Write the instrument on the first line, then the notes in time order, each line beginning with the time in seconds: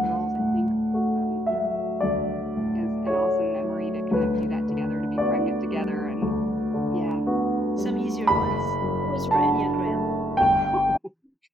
grand piano
Already playing: D2 F#5
0.39 A2
0.94 A3 F#4
1.47 F#3 E5
2.01 D2 D5
2.57 A2
3.07 A3 F#4 C#5
3.62 F#3
4.11 D2 B4
4.69 D3
5.18 B3 F#4 D5
5.71 G3
6.22 D2
6.74 D3
7.26 B3 F#4
7.78 G3
8.27 F#1 B5
8.82 F#2
9.31 D4 F#4 A5
9.86 A3
10.37 G1 G5
10.94 D4 E4